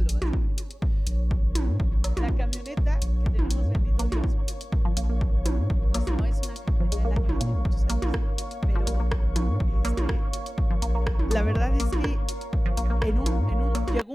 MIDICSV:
0, 0, Header, 1, 6, 480
1, 0, Start_track
1, 0, Key_signature, -5, "minor"
1, 0, Tempo, 487805
1, 1769, Time_signature, 4, 2, 24, 8
1, 13791, End_track
2, 0, Start_track
2, 0, Title_t, "Ambient pad"
2, 0, Program_c, 0, 92
2, 0, Note_on_c, 0, 70, 92
2, 605, Note_on_c, 0, 77, 89
2, 1858, Note_on_c, 0, 85, 81
2, 13791, Note_off_c, 0, 70, 0
2, 13791, Note_off_c, 0, 77, 0
2, 13791, Note_off_c, 0, 85, 0
2, 13791, End_track
3, 0, Start_track
3, 0, Title_t, "Synth texture"
3, 0, Program_c, 1, 99
3, 0, Note_on_c, 1, 73, 84
3, 13791, Note_off_c, 1, 73, 0
3, 13791, End_track
4, 0, Start_track
4, 0, Title_t, "Synth arpeggio sound"
4, 0, Program_c, 2, 84
4, 3929, Note_on_c, 2, 58, 99
4, 4009, Note_off_c, 2, 58, 0
4, 4774, Note_on_c, 2, 53, 102
4, 4803, Note_off_c, 2, 53, 0
4, 4889, Note_on_c, 2, 58, 80
4, 4921, Note_off_c, 2, 58, 0
4, 5014, Note_on_c, 2, 58, 76
4, 5063, Note_off_c, 2, 58, 0
4, 5369, Note_on_c, 2, 53, 76
4, 5449, Note_off_c, 2, 53, 0
4, 5849, Note_on_c, 2, 58, 103
4, 5929, Note_off_c, 2, 58, 0
4, 6694, Note_on_c, 2, 53, 99
4, 6724, Note_off_c, 2, 53, 0
4, 6809, Note_on_c, 2, 56, 78
4, 6863, Note_off_c, 2, 56, 0
4, 6935, Note_on_c, 2, 58, 79
4, 6983, Note_off_c, 2, 58, 0
4, 7049, Note_on_c, 2, 58, 80
4, 7103, Note_off_c, 2, 58, 0
4, 7289, Note_on_c, 2, 58, 76
4, 7321, Note_off_c, 2, 58, 0
4, 7769, Note_on_c, 2, 58, 105
4, 7849, Note_off_c, 2, 58, 0
4, 8615, Note_on_c, 2, 53, 101
4, 8644, Note_off_c, 2, 53, 0
4, 8729, Note_on_c, 2, 58, 76
4, 8761, Note_off_c, 2, 58, 0
4, 8854, Note_on_c, 2, 58, 73
4, 8903, Note_off_c, 2, 58, 0
4, 9209, Note_on_c, 2, 53, 77
4, 9289, Note_off_c, 2, 53, 0
4, 9689, Note_on_c, 2, 58, 105
4, 9769, Note_off_c, 2, 58, 0
4, 10534, Note_on_c, 2, 53, 101
4, 10564, Note_off_c, 2, 53, 0
4, 10649, Note_on_c, 2, 58, 80
4, 10681, Note_off_c, 2, 58, 0
4, 10775, Note_on_c, 2, 58, 76
4, 10824, Note_off_c, 2, 58, 0
4, 11129, Note_on_c, 2, 53, 77
4, 11209, Note_off_c, 2, 53, 0
4, 11609, Note_on_c, 2, 58, 101
4, 11689, Note_off_c, 2, 58, 0
4, 12454, Note_on_c, 2, 53, 105
4, 12484, Note_off_c, 2, 53, 0
4, 12569, Note_on_c, 2, 58, 77
4, 12601, Note_off_c, 2, 58, 0
4, 12694, Note_on_c, 2, 58, 79
4, 12743, Note_off_c, 2, 58, 0
4, 13049, Note_on_c, 2, 53, 77
4, 13129, Note_off_c, 2, 53, 0
4, 13529, Note_on_c, 2, 58, 106
4, 13609, Note_off_c, 2, 58, 0
4, 13791, End_track
5, 0, Start_track
5, 0, Title_t, "Sub bass"
5, 0, Program_c, 3, 38
5, 0, Note_on_c, 3, 34, 99
5, 176, Note_off_c, 3, 34, 0
5, 214, Note_on_c, 3, 34, 80
5, 307, Note_off_c, 3, 34, 0
5, 1049, Note_on_c, 3, 34, 103
5, 1655, Note_on_c, 3, 46, 92
5, 1669, Note_off_c, 3, 34, 0
5, 1747, Note_off_c, 3, 46, 0
5, 1769, Note_on_c, 3, 34, 103
5, 2096, Note_off_c, 3, 34, 0
5, 2134, Note_on_c, 3, 34, 80
5, 2227, Note_off_c, 3, 34, 0
5, 2970, Note_on_c, 3, 34, 106
5, 3575, Note_on_c, 3, 46, 96
5, 3590, Note_off_c, 3, 34, 0
5, 3668, Note_off_c, 3, 46, 0
5, 3689, Note_on_c, 3, 34, 99
5, 4016, Note_off_c, 3, 34, 0
5, 4055, Note_on_c, 3, 34, 83
5, 4148, Note_off_c, 3, 34, 0
5, 4889, Note_on_c, 3, 34, 104
5, 5495, Note_on_c, 3, 46, 92
5, 5510, Note_off_c, 3, 34, 0
5, 5587, Note_off_c, 3, 46, 0
5, 5609, Note_on_c, 3, 34, 99
5, 5936, Note_off_c, 3, 34, 0
5, 5976, Note_on_c, 3, 34, 80
5, 6068, Note_off_c, 3, 34, 0
5, 6809, Note_on_c, 3, 34, 105
5, 7169, Note_off_c, 3, 34, 0
5, 7175, Note_on_c, 3, 34, 89
5, 7268, Note_off_c, 3, 34, 0
5, 7290, Note_on_c, 3, 46, 103
5, 7415, Note_on_c, 3, 32, 87
5, 7430, Note_off_c, 3, 46, 0
5, 7508, Note_off_c, 3, 32, 0
5, 7529, Note_on_c, 3, 34, 96
5, 7856, Note_off_c, 3, 34, 0
5, 7895, Note_on_c, 3, 34, 81
5, 7988, Note_off_c, 3, 34, 0
5, 8729, Note_on_c, 3, 34, 109
5, 9335, Note_on_c, 3, 46, 100
5, 9349, Note_off_c, 3, 34, 0
5, 9427, Note_off_c, 3, 46, 0
5, 9449, Note_on_c, 3, 34, 104
5, 9776, Note_off_c, 3, 34, 0
5, 9815, Note_on_c, 3, 34, 83
5, 9907, Note_off_c, 3, 34, 0
5, 10649, Note_on_c, 3, 34, 104
5, 11255, Note_on_c, 3, 46, 96
5, 11270, Note_off_c, 3, 34, 0
5, 11347, Note_off_c, 3, 46, 0
5, 11369, Note_on_c, 3, 34, 102
5, 11696, Note_off_c, 3, 34, 0
5, 11735, Note_on_c, 3, 34, 82
5, 11828, Note_off_c, 3, 34, 0
5, 12570, Note_on_c, 3, 34, 106
5, 13175, Note_on_c, 3, 46, 102
5, 13190, Note_off_c, 3, 34, 0
5, 13267, Note_off_c, 3, 46, 0
5, 13290, Note_on_c, 3, 34, 101
5, 13617, Note_off_c, 3, 34, 0
5, 13655, Note_on_c, 3, 34, 79
5, 13748, Note_off_c, 3, 34, 0
5, 13791, End_track
6, 0, Start_track
6, 0, Title_t, "Drums"
6, 89, Note_on_c, 9, 42, 90
6, 187, Note_off_c, 9, 42, 0
6, 214, Note_on_c, 9, 47, 97
6, 215, Note_on_c, 9, 42, 36
6, 312, Note_off_c, 9, 47, 0
6, 313, Note_off_c, 9, 42, 0
6, 329, Note_on_c, 9, 36, 100
6, 427, Note_off_c, 9, 36, 0
6, 569, Note_on_c, 9, 42, 93
6, 668, Note_off_c, 9, 42, 0
6, 695, Note_on_c, 9, 42, 34
6, 793, Note_off_c, 9, 42, 0
6, 809, Note_on_c, 9, 36, 113
6, 907, Note_off_c, 9, 36, 0
6, 1049, Note_on_c, 9, 42, 90
6, 1147, Note_off_c, 9, 42, 0
6, 1289, Note_on_c, 9, 36, 98
6, 1387, Note_off_c, 9, 36, 0
6, 1529, Note_on_c, 9, 42, 90
6, 1529, Note_on_c, 9, 47, 80
6, 1627, Note_off_c, 9, 47, 0
6, 1628, Note_off_c, 9, 42, 0
6, 1769, Note_on_c, 9, 36, 118
6, 1867, Note_off_c, 9, 36, 0
6, 2009, Note_on_c, 9, 42, 90
6, 2009, Note_on_c, 9, 77, 50
6, 2107, Note_off_c, 9, 77, 0
6, 2108, Note_off_c, 9, 42, 0
6, 2134, Note_on_c, 9, 47, 94
6, 2135, Note_on_c, 9, 42, 40
6, 2232, Note_off_c, 9, 47, 0
6, 2234, Note_off_c, 9, 42, 0
6, 2249, Note_on_c, 9, 36, 100
6, 2347, Note_off_c, 9, 36, 0
6, 2489, Note_on_c, 9, 42, 95
6, 2588, Note_off_c, 9, 42, 0
6, 2615, Note_on_c, 9, 42, 38
6, 2713, Note_off_c, 9, 42, 0
6, 2729, Note_on_c, 9, 36, 122
6, 2827, Note_off_c, 9, 36, 0
6, 2969, Note_on_c, 9, 42, 98
6, 3067, Note_off_c, 9, 42, 0
6, 3209, Note_on_c, 9, 36, 111
6, 3307, Note_off_c, 9, 36, 0
6, 3334, Note_on_c, 9, 47, 78
6, 3433, Note_off_c, 9, 47, 0
6, 3449, Note_on_c, 9, 42, 100
6, 3547, Note_off_c, 9, 42, 0
6, 3689, Note_on_c, 9, 36, 116
6, 3787, Note_off_c, 9, 36, 0
6, 3929, Note_on_c, 9, 42, 93
6, 4028, Note_off_c, 9, 42, 0
6, 4055, Note_on_c, 9, 42, 39
6, 4055, Note_on_c, 9, 47, 88
6, 4153, Note_off_c, 9, 42, 0
6, 4153, Note_off_c, 9, 47, 0
6, 4169, Note_on_c, 9, 36, 105
6, 4267, Note_off_c, 9, 36, 0
6, 4409, Note_on_c, 9, 42, 93
6, 4507, Note_off_c, 9, 42, 0
6, 4534, Note_on_c, 9, 42, 36
6, 4633, Note_off_c, 9, 42, 0
6, 4649, Note_on_c, 9, 36, 119
6, 4747, Note_off_c, 9, 36, 0
6, 4888, Note_on_c, 9, 42, 100
6, 4987, Note_off_c, 9, 42, 0
6, 5129, Note_on_c, 9, 36, 111
6, 5227, Note_off_c, 9, 36, 0
6, 5369, Note_on_c, 9, 42, 93
6, 5369, Note_on_c, 9, 47, 79
6, 5467, Note_off_c, 9, 42, 0
6, 5467, Note_off_c, 9, 47, 0
6, 5609, Note_on_c, 9, 36, 117
6, 5707, Note_off_c, 9, 36, 0
6, 5849, Note_on_c, 9, 42, 95
6, 5849, Note_on_c, 9, 77, 52
6, 5947, Note_off_c, 9, 42, 0
6, 5947, Note_off_c, 9, 77, 0
6, 5974, Note_on_c, 9, 42, 39
6, 5974, Note_on_c, 9, 47, 89
6, 6073, Note_off_c, 9, 42, 0
6, 6073, Note_off_c, 9, 47, 0
6, 6089, Note_on_c, 9, 36, 106
6, 6187, Note_off_c, 9, 36, 0
6, 6329, Note_on_c, 9, 42, 98
6, 6427, Note_off_c, 9, 42, 0
6, 6455, Note_on_c, 9, 42, 37
6, 6553, Note_off_c, 9, 42, 0
6, 6569, Note_on_c, 9, 36, 122
6, 6667, Note_off_c, 9, 36, 0
6, 6809, Note_on_c, 9, 42, 91
6, 6908, Note_off_c, 9, 42, 0
6, 7049, Note_on_c, 9, 36, 107
6, 7147, Note_off_c, 9, 36, 0
6, 7174, Note_on_c, 9, 47, 78
6, 7273, Note_off_c, 9, 47, 0
6, 7289, Note_on_c, 9, 42, 94
6, 7388, Note_off_c, 9, 42, 0
6, 7529, Note_on_c, 9, 36, 112
6, 7627, Note_off_c, 9, 36, 0
6, 7769, Note_on_c, 9, 42, 92
6, 7868, Note_off_c, 9, 42, 0
6, 7894, Note_on_c, 9, 47, 90
6, 7895, Note_on_c, 9, 42, 37
6, 7992, Note_off_c, 9, 47, 0
6, 7994, Note_off_c, 9, 42, 0
6, 8009, Note_on_c, 9, 36, 101
6, 8009, Note_on_c, 9, 37, 85
6, 8107, Note_off_c, 9, 36, 0
6, 8108, Note_off_c, 9, 37, 0
6, 8249, Note_on_c, 9, 42, 92
6, 8348, Note_off_c, 9, 42, 0
6, 8375, Note_on_c, 9, 42, 35
6, 8473, Note_off_c, 9, 42, 0
6, 8489, Note_on_c, 9, 36, 121
6, 8587, Note_off_c, 9, 36, 0
6, 8729, Note_on_c, 9, 42, 91
6, 8828, Note_off_c, 9, 42, 0
6, 8969, Note_on_c, 9, 36, 103
6, 8969, Note_on_c, 9, 37, 88
6, 9067, Note_off_c, 9, 36, 0
6, 9068, Note_off_c, 9, 37, 0
6, 9208, Note_on_c, 9, 47, 74
6, 9209, Note_on_c, 9, 42, 94
6, 9307, Note_off_c, 9, 42, 0
6, 9307, Note_off_c, 9, 47, 0
6, 9449, Note_on_c, 9, 36, 112
6, 9547, Note_off_c, 9, 36, 0
6, 9689, Note_on_c, 9, 42, 87
6, 9689, Note_on_c, 9, 77, 50
6, 9787, Note_off_c, 9, 77, 0
6, 9788, Note_off_c, 9, 42, 0
6, 9814, Note_on_c, 9, 47, 89
6, 9815, Note_on_c, 9, 42, 37
6, 9913, Note_off_c, 9, 42, 0
6, 9913, Note_off_c, 9, 47, 0
6, 9929, Note_on_c, 9, 36, 97
6, 9929, Note_on_c, 9, 37, 86
6, 10027, Note_off_c, 9, 36, 0
6, 10028, Note_off_c, 9, 37, 0
6, 10169, Note_on_c, 9, 42, 93
6, 10267, Note_off_c, 9, 42, 0
6, 10295, Note_on_c, 9, 42, 36
6, 10393, Note_off_c, 9, 42, 0
6, 10409, Note_on_c, 9, 36, 117
6, 10507, Note_off_c, 9, 36, 0
6, 10649, Note_on_c, 9, 42, 86
6, 10747, Note_off_c, 9, 42, 0
6, 10889, Note_on_c, 9, 36, 101
6, 10889, Note_on_c, 9, 37, 90
6, 10987, Note_off_c, 9, 36, 0
6, 10988, Note_off_c, 9, 37, 0
6, 11015, Note_on_c, 9, 47, 72
6, 11113, Note_off_c, 9, 47, 0
6, 11130, Note_on_c, 9, 42, 89
6, 11228, Note_off_c, 9, 42, 0
6, 11369, Note_on_c, 9, 36, 114
6, 11467, Note_off_c, 9, 36, 0
6, 11609, Note_on_c, 9, 42, 88
6, 11708, Note_off_c, 9, 42, 0
6, 11734, Note_on_c, 9, 47, 88
6, 11735, Note_on_c, 9, 42, 35
6, 11833, Note_off_c, 9, 42, 0
6, 11833, Note_off_c, 9, 47, 0
6, 11849, Note_on_c, 9, 36, 97
6, 11849, Note_on_c, 9, 37, 92
6, 11947, Note_off_c, 9, 36, 0
6, 11948, Note_off_c, 9, 37, 0
6, 12089, Note_on_c, 9, 42, 90
6, 12187, Note_off_c, 9, 42, 0
6, 12214, Note_on_c, 9, 42, 34
6, 12313, Note_off_c, 9, 42, 0
6, 12329, Note_on_c, 9, 36, 108
6, 12428, Note_off_c, 9, 36, 0
6, 12569, Note_on_c, 9, 42, 86
6, 12667, Note_off_c, 9, 42, 0
6, 12809, Note_on_c, 9, 36, 100
6, 12809, Note_on_c, 9, 37, 94
6, 12907, Note_off_c, 9, 36, 0
6, 12908, Note_off_c, 9, 37, 0
6, 13049, Note_on_c, 9, 42, 92
6, 13049, Note_on_c, 9, 47, 76
6, 13147, Note_off_c, 9, 47, 0
6, 13148, Note_off_c, 9, 42, 0
6, 13529, Note_on_c, 9, 42, 86
6, 13529, Note_on_c, 9, 77, 50
6, 13627, Note_off_c, 9, 77, 0
6, 13628, Note_off_c, 9, 42, 0
6, 13654, Note_on_c, 9, 47, 94
6, 13655, Note_on_c, 9, 42, 36
6, 13752, Note_off_c, 9, 47, 0
6, 13753, Note_off_c, 9, 42, 0
6, 13791, End_track
0, 0, End_of_file